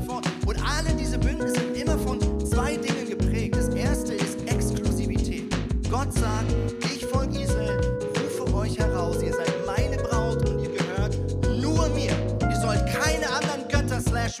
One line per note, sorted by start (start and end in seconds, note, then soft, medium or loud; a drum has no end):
0.00 0.89 B3 medium
0.00 0.90 D#4 soft
0.00 0.90 F#4 medium
0.00 0.51 F#5 medium
0.09 snare soft
0.09 maracas medium
0.23 finger snap medium
0.23 snare loud
0.23 clap medium
0.23 closed hi-hat medium
0.23 maracas medium
0.41 kick medium
0.41 maracas soft
0.57 0.91 F#1 medium
0.57 closed hi-hat medium
0.74 maracas soft
0.89 1.30 G#1 loud
0.89 1.34 A#3 medium
0.89 1.34 B3 medium
0.89 1.37 D#4 medium
0.89 1.35 F#4 medium
0.89 1.37 D#5 loud
0.89 kick loud
0.89 closed hi-hat medium
0.89 maracas medium
1.07 maracas soft
1.22 kick medium
1.22 closed hi-hat medium
1.40 1.47 B1 soft
1.40 1.85 B3 medium
1.40 1.89 B4 medium
1.40 maracas medium
1.54 finger snap medium
1.54 snare loud
1.54 clap medium
1.54 closed hi-hat medium
1.54 maracas medium
1.74 1.80 B1 soft
1.74 maracas soft
1.87 2.14 B1 medium
1.87 2.50 G#3 medium
1.87 2.54 A#3 soft
1.87 2.83 C#4 medium
1.87 2.83 D#4 medium
1.87 2.55 G#4 medium
1.87 kick medium
1.87 closed hi-hat medium
1.87 maracas soft
2.07 maracas soft
2.20 2.48 C#2 medium
2.20 kick medium
2.20 closed hi-hat medium
2.20 maracas medium
2.40 maracas soft
2.52 2.68 C#2 medium
2.52 3.49 A#3 medium
2.52 3.55 A#4 medium
2.52 kick medium
2.52 closed hi-hat medium
2.52 maracas soft
2.73 snare soft
2.73 maracas soft
2.88 finger snap medium
2.88 snare loud
2.88 clap medium
2.88 closed hi-hat medium
2.88 maracas medium
3.06 maracas soft
3.20 3.46 G#1 loud
3.20 4.14 G#3 soft
3.20 3.53 B3 soft
3.20 4.15 F#4 medium
3.20 kick medium
3.20 closed hi-hat medium
3.38 maracas soft
3.53 3.94 G#1 loud
3.53 3.69 B3 medium
3.53 3.67 B4 medium
3.53 kick loud
3.53 closed hi-hat medium
3.53 maracas medium
3.71 maracas soft
3.85 4.48 D#4 medium
3.85 4.53 D#5 medium
3.85 kick medium
3.85 closed hi-hat medium
3.85 maracas medium
4.05 4.11 B1 soft
4.05 snare soft
4.05 maracas medium
4.18 finger snap medium
4.18 snare loud
4.18 clap medium
4.18 closed hi-hat medium
4.18 maracas medium
4.38 4.44 B1 soft
4.38 snare soft
4.38 maracas soft
4.51 4.78 B1 medium
4.51 5.80 G#3 medium
4.51 5.79 G#4 medium
4.51 kick medium
4.51 closed hi-hat medium
4.51 maracas soft
4.71 maracas soft
4.84 5.12 G#1 medium
4.84 6.12 A#3 medium
4.84 6.12 B3 soft
4.84 6.13 C#4 medium
4.84 6.13 F#4 medium
4.84 kick medium
4.84 closed hi-hat medium
4.84 maracas medium
5.03 maracas soft
5.16 5.31 F#1 medium
5.16 kick medium
5.16 closed hi-hat medium
5.16 maracas soft
5.37 snare soft
5.37 maracas medium
5.51 5.66 G#1 loud
5.51 finger snap medium
5.51 snare loud
5.51 clap medium
5.51 closed hi-hat medium
5.51 maracas medium
5.70 kick medium
5.70 maracas soft
5.83 6.10 F#1 loud
5.83 snare soft
5.83 closed hi-hat medium
5.83 maracas soft
6.01 maracas soft
6.16 6.69 G#1 loud
6.16 7.11 A#3 soft
6.16 7.11 B3 soft
6.16 7.12 F#4 medium
6.16 kick loud
6.16 closed hi-hat medium
6.16 crash medium
6.16 maracas medium
6.34 maracas soft
6.49 7.03 A#4 medium
6.49 kick medium
6.49 closed hi-hat medium
6.49 maracas soft
6.68 maracas soft
6.81 finger snap medium
6.81 snare loud
6.81 clap medium
6.81 closed hi-hat medium
6.81 maracas medium
7.02 7.07 B1 soft
7.02 7.17 B4 medium
7.02 maracas soft
7.13 7.96 B1 medium
7.13 8.10 A#2 soft
7.13 8.10 G#3 soft
7.13 8.10 C#4 soft
7.13 8.10 D#4 medium
7.13 kick medium
7.13 closed hi-hat medium
7.34 7.49 C#5 medium
7.34 maracas soft
7.47 7.67 B4 medium
7.47 kick medium
7.47 closed hi-hat medium
7.47 maracas medium
7.67 8.01 B4 medium
7.67 maracas soft
7.79 kick medium
7.79 closed hi-hat medium
8.01 8.15 G#4 medium
8.01 snare soft
8.01 maracas soft
8.15 8.34 A#4 medium
8.15 finger snap medium
8.15 snare loud
8.15 clap medium
8.15 closed hi-hat medium
8.15 maracas medium
8.32 8.47 F#4 medium
8.32 maracas soft
8.46 8.73 G#1 loud
8.46 8.92 A#3 soft
8.46 8.93 B3 soft
8.46 8.93 F#4 medium
8.46 kick medium
8.46 closed hi-hat medium
8.46 maracas soft
8.65 maracas soft
8.80 9.33 G#1 loud
8.80 8.99 B4 medium
8.80 kick loud
8.80 closed hi-hat medium
8.80 maracas medium
8.98 9.05 G#4 medium
8.98 maracas soft
9.12 9.31 A#4 medium
9.12 closed hi-hat medium
9.12 maracas medium
9.32 9.47 B4 medium
9.32 maracas soft
9.45 9.80 C#5 medium
9.45 finger snap medium
9.45 snare loud
9.45 clap medium
9.45 closed hi-hat medium
9.45 maracas medium
9.65 9.71 F#1 soft
9.65 maracas soft
9.77 10.05 F#1 loud
9.77 9.98 D#5 medium
9.77 kick medium
9.77 closed hi-hat medium
9.98 10.12 C#5 medium
9.98 maracas soft
10.11 10.65 C#2 medium
10.11 10.57 B3 medium
10.11 10.57 D#4 soft
10.11 10.58 F#4 medium
10.11 10.29 B4 medium
10.11 kick medium
10.11 closed hi-hat medium
10.11 maracas medium
10.30 10.43 A#4 medium
10.30 maracas soft
10.43 10.75 G#4 medium
10.43 kick medium
10.43 closed hi-hat medium
10.64 snare soft
10.64 maracas soft
10.78 finger snap medium
10.78 snare loud
10.78 clap medium
10.78 closed hi-hat medium
10.78 maracas medium
10.96 11.13 B1 medium
10.96 kick medium
10.96 maracas soft
11.11 11.45 F#1 medium
11.11 closed hi-hat medium
11.11 maracas soft
11.29 maracas soft
11.43 12.38 G#1 loud
11.43 11.89 A#3 medium
11.43 11.89 B3 soft
11.43 11.89 F#4 medium
11.43 11.52 B4 medium
11.43 kick loud
11.43 closed hi-hat medium
11.43 maracas medium
11.60 11.77 A#4 medium
11.60 maracas soft
11.75 11.94 B4 medium
11.75 kick medium
11.75 closed hi-hat medium
11.75 maracas soft
11.95 12.10 C#5 medium
11.95 maracas medium
12.08 12.25 D#5 medium
12.08 finger snap medium
12.08 snare loud
12.08 clap medium
12.08 closed hi-hat medium
12.08 maracas medium
12.28 maracas soft
12.40 12.95 B1 medium
12.40 13.70 G#3 soft
12.40 13.70 A#3 soft
12.40 13.70 C#4 soft
12.40 13.71 D#4 medium
12.40 12.62 F5 medium
12.40 kick medium
12.40 closed hi-hat medium
12.61 12.68 D#5 loud
12.61 maracas soft
12.74 12.95 C#5 medium
12.74 kick medium
12.74 closed hi-hat medium
12.74 maracas medium
12.94 13.09 B4 medium
12.94 maracas soft
13.06 13.39 A#4 medium
13.06 kick medium
13.06 closed hi-hat medium
13.27 snare soft
13.27 maracas soft
13.42 finger snap medium
13.42 snare loud
13.42 clap medium
13.42 closed hi-hat medium
13.42 maracas medium
13.59 maracas soft
13.73 14.01 G#1 loud
13.73 14.19 A#3 soft
13.73 14.20 B3 soft
13.73 14.20 F#4 medium
13.73 kick medium
13.73 closed hi-hat medium
13.73 maracas soft
13.92 maracas soft
14.07 14.32 G#1 loud
14.07 kick loud
14.07 closed hi-hat medium
14.07 maracas medium
14.25 maracas soft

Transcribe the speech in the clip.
fort. Und alle diese Bündnisse sind immer von zwei Dingen geprägt. Das erste ist Exklusivität. Gott sagt, ich Volk Israel rufe euch heraus, ihr seid meine Braut und ihr gehört nur mir. Ihr sollt keine anderen Götter slash